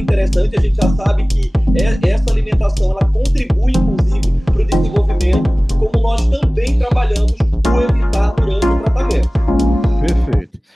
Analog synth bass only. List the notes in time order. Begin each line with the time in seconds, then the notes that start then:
0.33 F1
0.57 D#1
0.82 F1
1.30 F1
1.67 F1
1.79 F1
2.28 F1
2.52 D#1
2.77 F1
3.26 F1
3.62 F1
3.74 F1
4.23 F1
4.48 D#1
4.72 F1
5.21 C2
5.57 F1
5.69 F1
6.18 A#1
6.43 G#1
6.67 A#1
7.16 A#1
7.53 A#1
7.65 A#1
8.13 A#1
8.38 G#1
8.62 A#1
9.11 A#1
9.48 A#1
9.60 A#1
10.08 A#1
10.33 G#1